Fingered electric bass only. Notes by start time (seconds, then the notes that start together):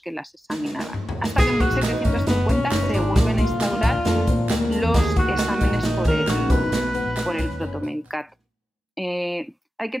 1.38 B1
1.71 A#1
2.05 G#1
2.16 F#1
2.27 F#1
2.49 B2
2.71 F#1
2.93 G#1
3.16 A#1
3.49 C2
3.84 A#1
3.94 D2
4.05 F2
4.28 A#2
4.49 D2
4.83 E2
4.94 D#2
5.28 C#2
5.62 B1
5.72 A#1
5.83 A#1
6.05 D#3
6.28 A#1
6.50 B1
6.72 B1
7.06 A#1
7.39 B1
7.50 D#2
7.61 F#1
7.83 B2
8.06 B1
8.28 A#1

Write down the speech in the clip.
que las examinaban. Hasta que en 1750 se vuelven a instaurar los exámenes por el, por el protomedicato. Eh, hay que